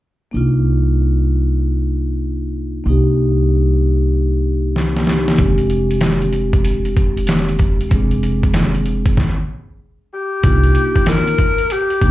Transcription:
0.31 C2 A#3 D4 D#4
0.37 F4
2.84 C2 A#3 D4 D#4
2.89 G4
4.76 snare
4.96 snare
5.06 A#3 D4 D#4 G4, snare
5.28 snare
5.36 F1 G#3 C4 D4, kick, closed hi-hat
5.42 G4
5.58 closed hi-hat
5.70 closed hi-hat
5.91 closed hi-hat
6.01 snare, closed hi-hat
6.22 closed hi-hat
6.33 closed hi-hat
6.53 kick, closed hi-hat
6.65 closed hi-hat
6.85 closed hi-hat
6.97 kick, closed hi-hat
7.17 closed hi-hat
7.27 snare, closed hi-hat
7.49 closed hi-hat
7.59 kick, closed hi-hat
7.81 closed hi-hat
7.89 F1 G#3 C4 D4, kick, closed hi-hat
7.94 G#4
8.11 closed hi-hat
8.23 closed hi-hat
8.43 kick, closed hi-hat
8.54 snare, closed hi-hat
8.75 closed hi-hat
8.86 closed hi-hat
9.06 kick, closed hi-hat
9.17 kick, snare
10.14 G4
10.42 C2 A#3 D4 D#4 F4, kick, closed hi-hat
10.64 closed hi-hat
10.75 closed hi-hat
10.96 kick, closed hi-hat
11.06 A#4, snare, closed hi-hat
11.27 closed hi-hat
11.38 kick, closed hi-hat
11.58 closed hi-hat
11.70 G4, closed hi-hat
11.90 closed hi-hat
12.00 C2 A#3 D4 D#4 G4, kick, closed hi-hat

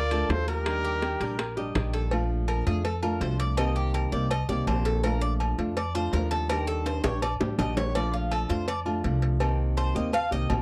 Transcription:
Already playing: D2 F4 A#4 D5
0.11 A3 D4 F4 A4, high timbale
0.29 D#2 F3 A3 D4 F4 A4 C5, high bongo, low bongo, low timbale
0.48 G4 A#4, high timbale
0.66 D#3 G3 D4 G4, high bongo, high timbale
0.84 G4, high bongo
1.02 high bongo, high timbale
1.21 A#1 G3 D4 G4 A#4, high timbale
1.39 muted nylon-string guitar stroke, high bongo, high timbale
1.57 G3 D4 G4 D#5, high bongo
1.75 A#1 D#3 G3 D4 G4, high bongo, low bongo, high timbale
1.93 A4, high bongo, high timbale
2.11 F3 A3 D4 F4, cowbell, low agogo
2.48 A#4, cowbell, low agogo
2.66 F2 A3 D4 F4 G#4, cowbell
2.85 A4, muted nylon-string guitar stroke, cowbell, low agogo
3.03 A3 D4 F4 A#4, low agogo
3.21 C2 F3 A3 D4 F4 C5, cowbell, low timbale
3.40 D5, cowbell
3.57 C3 D#3 A#3 C4 G4 D#5, cowbell, low agogo
3.76 G4
3.94 A#4, cowbell, low agogo
4.12 C2 D#3 A#3 C4 G4 D5
4.30 D#5, muted nylon-string guitar stroke, cowbell, low agogo
4.49 C2 D#3 A#3 C4 G4 D5
4.67 A#1 D#3 A#3 C4 G4 C5, cowbell, low timbale, low agogo
4.85 A4, cowbell
5.03 F3 A3 D4 F4 A#4, cowbell, low agogo
5.21 D5
5.40 cowbell, low agogo
5.58 F2 A3 D4 F4, cowbell
5.76 D5, muted nylon-string guitar stroke, cowbell, low agogo
5.95 A3 D4 F4 C5, low agogo
6.13 D#2 F3 A3 D4 F4 A#4, cowbell, low timbale
6.31 A4, cowbell
6.49 D#3 G3 D4 G4 A#4, cowbell, low agogo
6.67 A4
6.86 C5, cowbell, high timbale, low agogo
7.04 A#1 G3 D4 G4 C#5, high bongo, high timbale
7.22 D5, muted nylon-string guitar stroke, cowbell, low agogo
7.40 A1 G3 D4 G4, low bongo, low timbale
7.58 A#1 D#3 G3 D4 G4 D#5, cowbell, low bongo, low agogo
7.77 C#5, cowbell, low bongo, low timbale
7.95 F3 A3 D4 F4 D5, cowbell, low agogo
8.14 F4
8.31 A4, cowbell, low agogo
8.49 F2 A3 D4 F4 C5, cowbell
8.67 D5, muted nylon-string guitar stroke, cowbell, low agogo
8.86 A3 D4 F4, low agogo
9.04 C2 F3 A3 D4 F4, cowbell
9.22 cowbell
9.40 C3 D#3 A#3 C4 G4, cowbell, low agogo
9.77 C5, cowbell, low agogo
9.95 D#2 D#3 A#3 C4 G4 D#5
10.12 F5, muted nylon-string guitar stroke, cowbell, low agogo
10.31 C2 D#3 A#3 C4 G4 D#5
10.50 A#1 D#3 A#3 C4 G4, cowbell, low timbale, low agogo

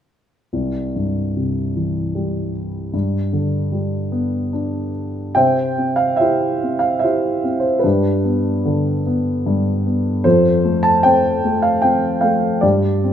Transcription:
0.53 C2
0.96 G2
1.37 C3
1.76 E3
2.15 G3
2.94 G2
3.33 D3
3.72 G3
4.12 B3
4.53 D4
5.35 C3 C5 E5 G5
5.78 C4
5.96 F5
6.17 G4 C5 E5
6.21 E4
6.63 C4
6.79 F5
6.99 C5 E5
7.04 E4 G4
7.44 C4
7.60 C5
7.79 B4
7.83 G2 D4 G4
8.24 B3
8.65 D3
9.07 B3
9.46 G2
9.87 B3
10.24 F2 F4 A4 C5
10.65 A3
10.83 A5
11.03 C4 C5 G5
11.44 A3
11.62 F5
11.82 C4 G5
12.21 A3 F5
12.61 G2 G4 D5
13.04 C4

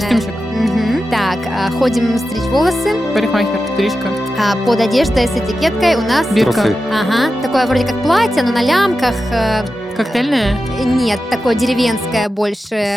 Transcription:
Already playing: E2 G3 G4 B4 E5
0.32 B3
0.98 B3
2.34 C2 E4 G4 C5
3.04 D4
3.68 C4
4.36 G3
5.03 D2 F#3 F#4 A4 D5, taiko
5.70 A3 D5
6.36 A3
7.05 C4
7.70 G1 G2 B3 G4 B4
9.04 B1 B2 F#3 F#4
9.75 F#3
9.97 E3
10.20 D3
10.42 E1 E2 G3 B3 E4 G4, taiko
10.63 E2 E3
10.74 E2 G3
10.87 E2 E3
10.99 E2 E3
11.10 E2 G3 B4
11.33 E2 G3
11.44 E2 E3
11.56 E2 E3
11.66 E2 G3
11.78 E2 E3 B4
11.89 E2 E3
12.00 E2 G3
12.11 E2 E3

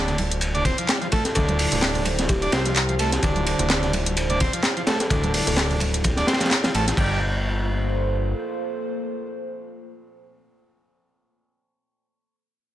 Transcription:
Already playing: D1 D3 G3 E4 F4 C5
0.08 snare, closed hi-hat, low conga
0.18 ride, high conga
0.31 closed hi-hat
0.41 closed hi-hat, ride
0.54 D4, closed hi-hat, low conga
0.65 C4, kick, ride
0.78 F3, closed hi-hat
0.89 snare, clap, closed hi-hat, ride
1.01 F3, closed hi-hat
1.12 A3 A4, kick, ride
1.25 A4, snare, closed hi-hat
1.35 D1 D3 A4, kick, closed hi-hat, ride
1.49 closed hi-hat, high conga
1.59 D3, open hi-hat, ride
1.72 D1, closed hi-hat, low conga
1.82 snare, clap, closed hi-hat, ride
1.95 closed hi-hat, low conga
2.05 ride, high conga
2.19 snare, closed hi-hat
2.29 G4, kick, closed hi-hat, ride
2.42 D4 G4, closed hi-hat, ride
2.52 C2 C4 G4, snare, ride
2.66 F3 G4, snare, closed hi-hat
2.75 clap, closed hi-hat, ride
2.89 F3, closed hi-hat
2.99 A3, ride
3.12 snare, closed hi-hat
3.23 D1 D3, kick, closed hi-hat, ride
3.36 closed hi-hat, high conga
3.47 D3, ride
3.59 D1, closed hi-hat, low conga
3.70 snare, clap, closed hi-hat, ride
3.83 snare, closed hi-hat, low conga
3.93 ride, high conga
4.06 closed hi-hat
4.17 closed hi-hat, ride
4.30 D4, closed hi-hat, low conga
4.40 C4, kick, ride
4.53 F3, closed hi-hat
4.63 snare, clap, closed hi-hat, ride
4.77 F3, closed hi-hat
4.87 A3 A4, snare, ride
5.00 A4, snare, closed hi-hat
5.10 D1 D3 A4, kick, closed hi-hat, ride
5.24 closed hi-hat, high conga
5.34 D3, open hi-hat, ride
5.47 D1 A4, closed hi-hat, low conga
5.57 snare, clap, closed hi-hat, ride
5.70 closed hi-hat, high conga, low conga
5.80 ride, high conga
5.94 closed hi-hat
6.04 kick, closed hi-hat, ride
6.16 D4, snare, closed hi-hat, ride
6.27 C4, snare, ride
6.33 snare, ride
6.40 F3, snare, closed hi-hat, ride
6.45 snare, ride
6.51 snare, clap, closed hi-hat, ride
6.64 F3, snare, closed hi-hat, ride
6.74 A1 A3, ride
6.88 snare, closed hi-hat
6.97 G1 G3 A#3 F4 A4 C5, kick, crash

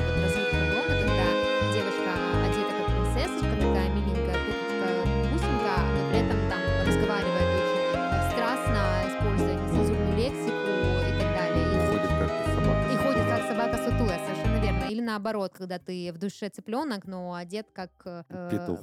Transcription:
Already playing: E3 B3 D#4 G#4 B4
0.00 E1 B3
0.16 E2 G#4
0.35 B3, muted fingered electric bass stroke
0.53 D#2 D#4
0.71 B3
0.88 F#1 D#4
1.04 G#1 G#3 C4
1.08 D#4 G#4 C5
1.26 D#4
1.43 C4, muted fingered electric bass stroke
1.61 G#2
1.80 C4 A#4
1.98 D#4
2.16 C4 G#4, muted fingered electric bass stroke
2.33 G#1 D#4
2.52 G#3
2.70 D#4
2.88 A#1 C4
3.25 C4
3.42 C2 D#4
3.57 C#2 G#3 C#4
3.61 C#3 F4 A#4
3.79 A#3
4.15 A#3
4.33 G#3 A#4
4.51 F4, muted fingered electric bass stroke
4.69 G#3
4.88 A#3
5.05 C2 G#3 A#4
5.23 A#3
5.41 C#3 G#4
5.59 A#3
5.77 C#2 G#3 A#4
5.95 C#3 F4
6.11 F#1 F#3 C#4 E4 A4
6.31 F#1 E4
6.50 C#4 C#5
6.67 F#1 E4
6.82 F1 F3 C4
6.87 D#4 G#4 A#4
7.04 D#4
7.22 C4 C5, muted fingered electric bass stroke
7.40 F2 G#4
7.57 C4
7.76 D#4
7.94 C4 F5, muted fingered electric bass stroke
8.12 F1 D#4
8.30 F3 D#5
8.48 D#4
8.66 G1 C4
8.85 G#4
9.03 C4
9.20 G#1 D#4
9.37 F1 F3 C4 D#4 G#4
9.57 D#4
9.71 E1 E3 B3
9.75 E3 D#4 G#4
9.93 D#4
10.11 B3
10.29 G#4, muted fingered electric bass stroke
10.47 B3 B4
10.66 D#4
10.83 F#1 B3
11.02 D#4
11.20 E3 D#5
11.38 D#4
11.53 E1 E3 B3 D#4 G4
11.64 G#4
11.73 E2 G#4
11.91 B3, muted fingered electric bass stroke
12.09 D#2 D#4
12.28 B3 E5
12.46 F#1 D#4 D#5
12.60 D#3 G#3
12.64 G#1 G#3 C4 G4
12.82 D#4
13.00 C4, muted fingered electric bass stroke
13.18 G#2 G4
13.36 C4
13.55 D#4
13.73 C4, muted fingered electric bass stroke
13.91 G#1 D#4
14.08 G#3
14.27 D#4
14.44 A#1 C4
14.62 G4
14.81 C4

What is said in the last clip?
вот разрыв шаблона, когда девочка одета как принцессочка, такая миленькая пупечка, бусинка, но при этом там разговаривает очень э, страстно, используя нецензурную лексику и так далее. И, ходит очень- как собака. и ходит сутулая. как собака сутулая, совершенно верно. Или наоборот, когда ты в душе цыпленок, но одет как э, Петух.